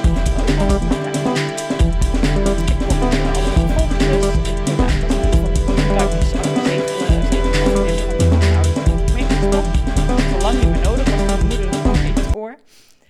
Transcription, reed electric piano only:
X:1
M:4/4
L:1/16
Q:"Swing 16ths" 1/4=136
K:Em
V:1 name="Reed electric piano" clef=bass
E, z3 D, G, G, E, z2 D, B, D, z3 | E, z3 D, G, G, E, z2 D, B, D, z3 | E, z3 D, G, G, E, z2 D, B, D, z3 | E, z3 D, G, G, E, z2 D, B, D, z3 |
E, z3 D, G, G, E, z2 E, A, G, z3 | E, z3 D, G, G, E, z2 D, B, D, z3 | E, z3 D, G, G, E, z2 D, B, D, z3 |]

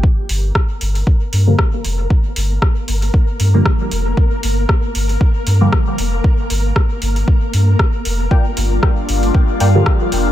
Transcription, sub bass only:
X:1
M:4/4
L:1/8
Q:"Swing 16ths" 1/4=116
K:Gm
V:1 name="Sub bass" clef=bass
z G,,, z G,,, z G,, z F,,, | z G,,, z G,,, z G,, z F,,, | z G,,, z G,,, z G,, z F,,, | z G,,, z G,,, z G,, z F,,, |
z G,,, z G,,, z G,, z F,,, |]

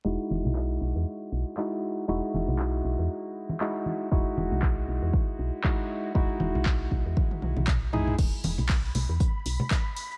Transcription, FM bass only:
X:1
M:4/4
L:1/16
Q:"Swing 16ths" 1/4=118
K:E
V:1 name="FM bass" clef=bass
E,,, z E,,, B,,,3 B,,, E,, z2 B,,, z4 z | E,,, z E,,, B,,,3 B,,, E,, z8 | E,,, z E,,, B,,,3 B,,, E,, z2 B,,, z4 z | E,,, z E,,, B,,,3 B,,, E,, z2 B,,, B,,,4- B,,, |
E,,, z E,,, B,,,3 B,,, E,, z2 B,,, z4 z |]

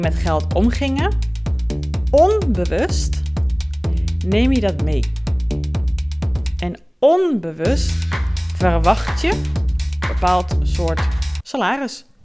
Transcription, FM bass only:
X:1
M:4/4
L:1/8
Q:"Swing 16ths" 1/4=126
K:D
V:1 name="FM bass" clef=bass
E,,4 A,,,3 D,,- | D,,4 D,,4 | E,,4 A,,,3 D,,- | D,,4 z4 |
E,,4 A,,,3 D,,- | D,,4 D,,4 |]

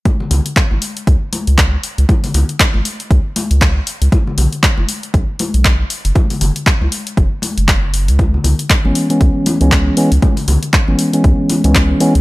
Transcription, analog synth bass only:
X:1
M:4/4
L:1/16
Q:"Swing 16ths" 1/4=118
K:C#m
V:1 name="Analog synth bass" clef=bass
z2 C,, z2 G,,, z2 C,, z2 C,,2 z2 C,, | z2 C,, z2 G,,, z2 C,, z2 C,,2 z2 C,, | z2 B,,, z2 F,,, z2 B,,, z2 B,,,2 z2 F,,, | z2 F,,, z2 C,, z2 F,,, z2 F,,,4 C,,- |
C,, z C,, z2 G,,, z2 C,, z2 C,,2 z2 C,, | z2 C,, z2 G,,, z2 C,, z2 C,,2 z2 C,, |]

